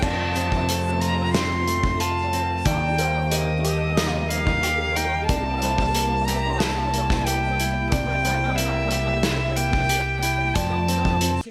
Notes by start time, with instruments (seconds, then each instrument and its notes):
0.02 picked electric bass F2, clean electric guitar F2, analog synth pad C3 F3 A3 F4, felt piano D5, violin A5, kick, crash
0.36 clean electric guitar C3, felt piano C5, closed hi-hat
0.52 kick
0.68 clean electric guitar A3, felt piano C5, closed hi-hat
1.01 clean electric guitar F4, violin A#5, closed hi-hat
1.34 clean electric guitar C4, violin C6, snare, closed hi-hat
1.68 clean electric guitar A3, closed hi-hat
1.83 kick
2.00 clean electric guitar F4, violin A5, closed hi-hat
2.33 clean electric guitar C4, closed hi-hat
2.65 picked electric bass D#2, clean electric guitar D#3, analog synth pad D#3 G3 A#3 G4, felt piano D5, violin G5, kick, closed hi-hat
2.98 clean electric guitar A#3, felt piano C5, closed hi-hat
3.31 clean electric guitar A#3, felt piano A#4, violin D#5, closed hi-hat
3.65 clean electric guitar G4, closed hi-hat
3.97 clean electric guitar D#4, snare, closed hi-hat
4.29 clean electric guitar A#3, violin F5, closed hi-hat
4.47 kick
4.63 clean electric guitar G4, closed hi-hat
4.96 clean electric guitar D#4, violin G5, closed hi-hat
5.27 picked electric bass C2, analog synth pad C3 E4, clean electric guitar C3, felt piano D5, violin A5, kick, closed hi-hat
5.62 clean electric guitar G3, felt piano C5, closed hi-hat
5.78 kick
5.95 clean electric guitar A#3, felt piano A#4, closed hi-hat
6.26 clean electric guitar G4, violin A#5, closed hi-hat
6.59 clean electric guitar E4, violin A5, snare, closed hi-hat
6.94 clean electric guitar A#3, closed hi-hat
7.10 kick, snare
7.25 clean electric guitar G4, violin G5, closed hi-hat
7.60 clean electric guitar E4, closed hi-hat
7.90 picked electric bass C2, clean electric guitar C3, felt piano D5, violin G5, kick, closed hi-hat
8.25 clean electric guitar G3, felt piano C5, closed hi-hat
8.56 clean electric guitar A#3, felt piano A#4, violin E5, closed hi-hat
8.91 clean electric guitar G4, closed hi-hat
9.23 clean electric guitar E4, snare, closed hi-hat
9.56 clean electric guitar A#3, violin G5, closed hi-hat
9.73 kick
9.89 clean electric guitar G4, closed hi-hat
10.21 clean electric guitar E4, violin G5, closed hi-hat
10.54 picked electric bass F2, clean electric guitar F3, analog synth pad F3 A3 F4, felt piano D5, violin A5, kick, closed hi-hat
10.88 clean electric guitar C4, felt piano C5, closed hi-hat
11.05 kick
11.21 clean electric guitar C4, felt piano C5, closed hi-hat